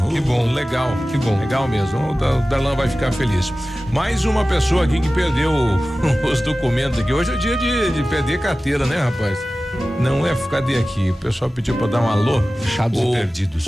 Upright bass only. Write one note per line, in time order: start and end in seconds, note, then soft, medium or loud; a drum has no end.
0.00 0.20 F2 medium
0.23 1.80 D2 medium
1.85 muted upright bass stroke soft
2.14 4.01 G1 medium
4.05 5.91 C2 medium
5.96 6.87 G1 medium
6.90 7.81 A#1 medium
7.86 8.77 C#2 medium
8.80 9.71 E2 medium
9.75 11.62 F#2 medium
11.66 12.83 G#2 medium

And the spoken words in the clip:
Que Uh, bom. Legal. Que bom. Legal mesmo. O Da- o Darlan vai ficar feliz. Mais uma pessoa aqui que perdeu os documentos aqui. Hoje é o dia de, de perder carteira, né, rapaz? Não é, cadê aqui? O pessoal pediu para dar um alô. Fechados o, e perdidos.